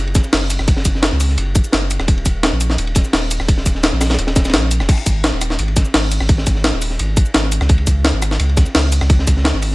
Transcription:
Already playing: F#1
0.07 ride
0.15 kick, snare, closed hi-hat, ride, shaker
0.24 shaker
0.33 F#1, snare, closed hi-hat, open hi-hat
0.50 closed hi-hat, ride, shaker
0.59 F#1, cross-stick, snare
0.68 kick, closed hi-hat, ride
0.77 snare
0.85 F#1, kick, closed hi-hat, ride, shaker
0.95 snare
1.02 snare, closed hi-hat, ride
1.12 C#2, snare
1.20 open hi-hat, ride, shaker
1.29 snare
1.38 F#1, closed hi-hat, ride
1.55 kick, closed hi-hat, ride, shaker
1.64 shaker
1.72 F#1, snare, closed hi-hat, ride
1.82 snare
1.91 closed hi-hat, ride, shaker
1.99 D#1, cross-stick, snare
2.08 kick, closed hi-hat, ride
2.17 ride
2.26 D#1, kick, closed hi-hat, ride, shaker
2.43 snare, closed hi-hat, ride
2.52 A#1
2.61 closed hi-hat, ride, shaker
2.70 snare
2.78 D#1, closed hi-hat, ride
2.87 ride
2.95 kick, snare, closed hi-hat, ride, shaker
3.05 shaker
3.13 D#1, snare, closed hi-hat, open hi-hat
3.31 closed hi-hat, ride, shaker
3.40 D#1, cross-stick, snare
3.48 kick, closed hi-hat, ride
3.57 snare
3.66 D#1, kick, closed hi-hat, ride, shaker
3.75 snare
3.83 snare, closed hi-hat, ride, shaker
3.92 A#1, snare
4.01 cross-stick, snare, open hi-hat, ride, shaker
4.10 snare, ride
4.14 snare, ride
4.18 D#1, snare, closed hi-hat, ride
4.27 snare, ride
4.36 kick, snare, closed hi-hat, ride, shaker
4.45 snare, ride, shaker
4.49 snare, ride
4.54 A#1, snare, closed hi-hat, ride
4.63 snare
4.71 closed hi-hat, ride, shaker
4.80 D#1, cross-stick, snare
4.89 kick, closed hi-hat, crash, ride
4.97 ride
5.06 G#1, kick, closed hi-hat, ride, shaker
5.24 snare, closed hi-hat, ride
5.33 D#1
5.41 cross-stick, closed hi-hat, ride, shaker
5.50 snare
5.59 G#1, closed hi-hat, ride
5.68 ride
5.76 kick, snare, closed hi-hat, ride, shaker
5.85 shaker
5.94 G#1, snare, closed hi-hat, open hi-hat
6.11 closed hi-hat, ride, shaker
6.20 G#1, cross-stick, snare
6.29 kick, closed hi-hat, ride
6.38 snare
6.46 G#1, kick, closed hi-hat, ride, shaker
6.55 snare
6.64 snare, closed hi-hat, ride
6.73 D#1, snare
6.82 open hi-hat, ride, shaker
6.90 snare
6.99 G#1, closed hi-hat, ride
7.17 kick, closed hi-hat, ride, shaker
7.26 shaker
7.34 G#1, snare, closed hi-hat, ride
7.43 snare
7.52 closed hi-hat, ride, shaker
7.61 C#2, cross-stick, snare
7.69 kick, closed hi-hat, ride
7.78 ride
7.87 C#2, kick, closed hi-hat, ride, shaker
8.05 snare, closed hi-hat, ride
8.13 G#1
8.22 cross-stick, closed hi-hat, ride, shaker
8.31 snare
8.39 C#2, closed hi-hat, ride
8.49 ride
8.57 kick, snare, closed hi-hat, ride, shaker
8.66 shaker
8.75 C#2, snare, closed hi-hat, open hi-hat
8.92 closed hi-hat, ride, shaker
9.01 C#2, cross-stick, snare
9.09 kick, closed hi-hat, ride
9.19 snare
9.27 C#2, kick, closed hi-hat, ride, shaker
9.37 snare
9.44 snare, closed hi-hat, ride
9.53 G#1, snare
9.62 open hi-hat, ride, shaker

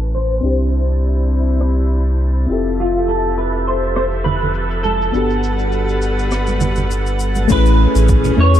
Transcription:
Already playing: A1 A3 C#4 E4 B4 G#5 A6
0.13 C5, shaker
0.31 shaker
0.41 C2 C3 C4 D4 E4 C5, shaker
0.45 G4 C5
0.60 shaker
0.73 shaker
0.89 shaker
1.04 shaker
1.33 shaker
1.48 shaker
1.61 cross-stick, shaker
1.77 shaker
1.91 shaker
2.07 shaker
2.21 shaker
2.36 shaker
2.47 F1 F3 C4 E4 F4 G4 A4 E5, shaker
2.51 G4 A4
2.65 shaker
2.79 F4, shaker
2.96 shaker
3.08 A4, shaker
3.25 shaker
3.38 B4, shaker
3.54 shaker
3.67 C5, shaker
3.83 shaker
3.96 C5, cross-stick, shaker
4.12 shaker
4.24 B4, low conga, shaker
4.41 low conga, shaker
4.54 shaker
4.71 shaker
4.83 A4, high conga, shaker
5.02 shaker
5.12 G1 G3 B3 D4 F#4 B4 F#5, shaker
5.16 G4 A4
5.30 shaker
5.43 shaker
5.59 shaker
5.72 shaker
5.89 shaker
6.02 shaker
6.19 shaker
6.31 cross-stick, shaker
6.47 high conga, shaker
6.60 low conga, shaker
6.76 low conga, shaker
6.91 shaker
7.07 shaker
7.19 shaker
7.35 high conga, shaker
7.48 A1 A3 C#4 E4 G#4 B4, kick, crash, shaker
7.53 G#4 B4
7.66 open hi-hat, shaker
7.95 A1, open hi-hat, shaker
8.08 kick, shaker
8.24 mid tom, open hi-hat, shaker
8.36 E2 A3 C#4 E4 C#5
8.41 G#4 B4
8.54 open hi-hat, shaker

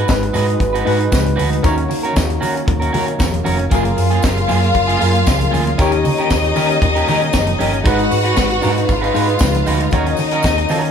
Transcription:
Already playing: G#3 D#4 F#4 G#4 B4
0.08 G#1, muted clean electric guitar stroke, kick, snare, tambourine, high conga
0.23 muted clean electric guitar stroke, closed hi-hat
0.33 G#2 D#4 F#4 B4, open hi-hat, tambourine, muted conga, low conga
0.48 muted clean electric guitar stroke, closed hi-hat
0.60 G#1, muted clean electric guitar stroke, kick, closed hi-hat, tambourine, muted conga
0.73 D#4 F#4 B4, closed hi-hat
0.85 G#2 G#3 D#4 F#4 B4, open hi-hat
1.00 muted clean electric guitar stroke, closed hi-hat
1.11 C#2, muted clean electric guitar stroke, kick, snare, tambourine, high conga
1.24 muted clean electric guitar stroke, closed hi-hat, high conga
1.36 D2 D#4 F#4 B4, open hi-hat, tambourine, high conga
1.51 muted clean electric guitar stroke, closed hi-hat
1.63 D#2 D#3 A#3 C#4 D#4 F#4 A#4 C#5 F5, kick, closed hi-hat, tambourine
1.77 muted clean electric guitar stroke, closed hi-hat
1.89 D#3, muted clean electric guitar stroke, open hi-hat, tambourine
2.03 C#4 F#4 A#4, closed hi-hat
2.15 D#2, muted clean electric guitar stroke, kick, snare, tambourine, high conga
2.29 muted clean electric guitar stroke, closed hi-hat
2.41 D#3 C#4 F#4 A#4, open hi-hat, tambourine, muted conga
2.55 muted clean electric guitar stroke, closed hi-hat
2.66 D#2, muted clean electric guitar stroke, kick, closed hi-hat, muted conga, low conga
2.80 C#4 F#4 A#4, closed hi-hat
2.93 D#3 C#4 F#4 A#4, open hi-hat, low conga
3.07 muted clean electric guitar stroke, closed hi-hat
3.19 E1, muted clean electric guitar stroke, kick, snare, tambourine, high conga
3.31 muted clean electric guitar stroke, closed hi-hat, high conga
3.44 F1 C#4 F#4 A#4, open hi-hat, tambourine, high conga
3.59 muted clean electric guitar stroke, closed hi-hat
3.70 F#1 F#3 A#3 F4 G#4 A#4 F5, kick, closed hi-hat, tambourine
3.75 A#4
3.85 muted clean electric guitar stroke, closed hi-hat
3.97 F#2, muted clean electric guitar stroke, open hi-hat, tambourine, muted conga
4.10 A#3 F4 G#4, closed hi-hat
4.22 F#1, muted clean electric guitar stroke, kick, snare, tambourine, high conga
4.37 muted clean electric guitar stroke, closed hi-hat
4.48 F#2 A#3 F4 G#4, open hi-hat, tambourine, muted conga, low conga
4.61 muted clean electric guitar stroke, closed hi-hat
4.74 F#1, muted clean electric guitar stroke, kick, closed hi-hat, muted conga
4.87 A#3 F4 G#4, closed hi-hat
4.99 F#2 F#3 A#3 F4 G#4 A#4, open hi-hat, tambourine
5.14 muted clean electric guitar stroke, closed hi-hat
5.25 C#2, muted clean electric guitar stroke, kick, snare, tambourine, high conga
5.38 muted clean electric guitar stroke, closed hi-hat, high conga
5.51 D2 A#3 F4 G#4, open hi-hat, tambourine, high conga
5.65 muted clean electric guitar stroke, closed hi-hat
5.78 D#2 D#3 A#3 C#4 D#4 F4 G4 A#4 C#5 D#5, kick, closed hi-hat, tambourine
5.92 muted clean electric guitar stroke, closed hi-hat
6.05 D#3, muted clean electric guitar stroke, open hi-hat, tambourine, muted conga
6.18 C#4 G4 A#4, closed hi-hat
6.30 D#2, muted clean electric guitar stroke, kick, snare, tambourine, high conga
6.44 muted clean electric guitar stroke, closed hi-hat
6.56 D#3 C#4 G4 A#4, open hi-hat, tambourine, muted conga
6.70 muted clean electric guitar stroke, closed hi-hat
6.82 D#2, muted clean electric guitar stroke, kick, closed hi-hat, tambourine, muted conga, low conga
6.95 C#4 G4 A#4, closed hi-hat
7.07 D#3 C#4 G4 A#4, open hi-hat, tambourine, low conga
7.22 muted clean electric guitar stroke, closed hi-hat
7.33 F#1, muted clean electric guitar stroke, kick, snare, tambourine, high conga
7.47 muted clean electric guitar stroke, closed hi-hat, high conga
7.59 G1 C#4 G4 A#4, open hi-hat, tambourine, high conga
7.73 muted clean electric guitar stroke, closed hi-hat
7.84 G#1 F#3 G#3 D#4 F#4 G#4 B4 F#5, kick, closed hi-hat, tambourine
7.88 B4
7.99 muted clean electric guitar stroke, closed hi-hat
8.11 G#2, muted clean electric guitar stroke, open hi-hat, tambourine, muted conga
8.23 D#4 F#4 B4, closed hi-hat
8.36 G#1, muted clean electric guitar stroke, kick, snare, tambourine, high conga
8.50 muted clean electric guitar stroke, closed hi-hat
8.62 G#2 D#4 F#4 B4, open hi-hat, tambourine, muted conga, low conga
8.77 muted clean electric guitar stroke, closed hi-hat
8.88 G#1 F4 F5, muted clean electric guitar stroke, kick, closed hi-hat, tambourine, muted conga
9.01 D#4 F#4 B4, closed hi-hat
9.14 G#2 G#3 D#4 F#4 B4, open hi-hat, tambourine
9.29 muted clean electric guitar stroke, closed hi-hat
9.39 C#2, muted clean electric guitar stroke, kick, snare, tambourine, high conga
9.54 muted clean electric guitar stroke, closed hi-hat, high conga
9.66 D2 D#4 F#4 B4, open hi-hat, tambourine, high conga
9.80 muted clean electric guitar stroke, closed hi-hat
9.91 D#2 D#3 A#3 C#4 D#4 F#4 A#4 C#5 D#5 F5, kick, closed hi-hat, tambourine
10.06 muted clean electric guitar stroke, closed hi-hat
10.17 D#3, muted clean electric guitar stroke, open hi-hat, tambourine, muted conga
10.31 C#4 F#4 A#4, closed hi-hat
10.43 D#2, muted clean electric guitar stroke, kick, snare, tambourine, high conga
10.58 muted clean electric guitar stroke, closed hi-hat
10.69 D#3 C#4 F#4 A#4, open hi-hat, tambourine, muted conga
10.83 muted clean electric guitar stroke, closed hi-hat

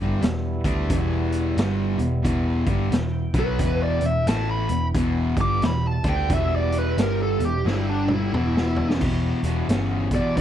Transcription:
Already playing: G1 G2 D3 B3 E4 G4
0.00 G3
0.22 E1 E2 B2 G3 B3 E4, snare, closed hi-hat
0.64 D2 D3 A3 D4, kick, closed hi-hat
0.90 E1 E2 B2 E3, kick, closed hi-hat
1.32 closed hi-hat
1.57 G1 G2 D3 G3, snare, closed hi-hat
1.99 E1 E2 B2, closed hi-hat
2.24 E1 E2 B2 E3, kick, closed hi-hat
2.66 G1 G2 D3 G3, kick, closed hi-hat
2.91 E1 E2 B2 B3 E4 G5, snare, closed hi-hat
3.34 B1 B2 F#3 B3, kick, closed hi-hat
3.39 B4
3.59 E1 E2 B2 E3, kick, closed hi-hat
3.83 D5
4.01 E1 E2 B2, closed hi-hat
4.06 E5
4.27 A1 A2 E3 A3 A5, snare, closed hi-hat
4.51 B5
4.69 E1 E2 B2, closed hi-hat
4.95 E1 E2 B2 E3, kick, closed hi-hat
5.37 G1 G2 D3 G3, kick, closed hi-hat
5.41 D6
5.62 E1 E2 B2 G3 B3 E4 B5, snare, closed hi-hat
5.87 A5
6.04 D2 D3 A3 D4, kick, closed hi-hat
6.09 G5
6.30 E1 E2 B2 E3 E5, kick, closed hi-hat
6.56 D5
6.72 closed hi-hat
6.78 B4
6.98 G1 G2 D3 G3 A#4, snare, closed hi-hat
7.23 A4
7.40 E1 E2 B2, closed hi-hat
7.45 G4
7.65 G1 G2 D3 G3 D4 E4 G4, snare
7.90 D4
8.08 mid tom
8.14 E4
8.33 E1 E2 B2 E3 B3 E4 G4, mid tom
8.57 snare
8.76 floor tom
8.90 snare
9.01 E1 E2 B2 F#4 G4 D5, kick, crash
9.43 E1 E2 B2, closed hi-hat
9.68 G1 E2 C#3, snare, closed hi-hat
10.11 E2 B2 D5, kick, closed hi-hat
10.37 B1 E2 E5, kick, closed hi-hat

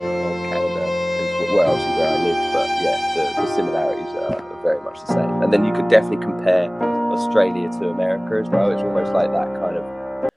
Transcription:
Already playing: F1 F2 C4 F4 A4 C5
0.83 C5
1.65 D#2 D#3 D#4 F4 G4 G5
2.09 D#4 F4 G4
3.37 D#4 F4 G4
5.09 A#1 A#2 A#3 D4 G4
5.52 A#3 D4 F4
6.81 A#3 D4 A#4
8.52 C2 C3 C4 D4 G4
8.95 C4 D4 G4
10.23 C4 D4 G4

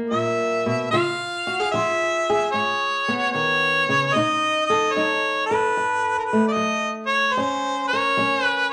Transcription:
Already playing: A#3 E4 A#4
0.10 A#2 E5
0.66 B2
0.91 C#3 F4 F5
1.47 F#4
1.60 G#4
1.71 F3 F4 E5
2.29 G#4
2.51 G#2 C#5
3.08 B3
3.31 D#3 C#5
3.89 C#3
4.13 B2 D#4 D#5
4.65 D#5
4.70 A4
4.92 C#5
4.96 F#3 D#4
5.46 B4
5.51 A4
5.77 F#2
6.19 A#4
6.25 B4
6.33 A3
6.48 D5
6.52 F#3 D#5
7.06 C#5
7.33 C5
7.37 F#2 C#4
7.88 C#5
7.93 A#4
8.17 F#3 C#4
8.45 B4
8.69 C#5

